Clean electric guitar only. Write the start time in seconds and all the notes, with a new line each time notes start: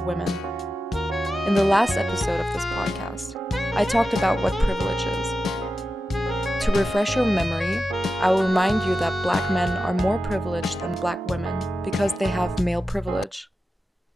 0.26 D#3 A#3 C#4 F#4
1.56 D#3 A#3 C#4 F#4
2.86 G#3 C#4 F4
4.15 G#3 C#4 F4
5.45 G#3 C#4 F4
6.74 G#3 C#4 F4
8.04 A#3 C#4 F4
9.33 A#3 C#4 F4
10.63 D#3 A3 C4 G#4
11.93 D#3 A3 C4 G#4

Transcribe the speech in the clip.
women. In the last episode of this podcast, I talked about what privilege is. To refresh your memory, I will remind you that black men are more privileged than black women because they have male privilege.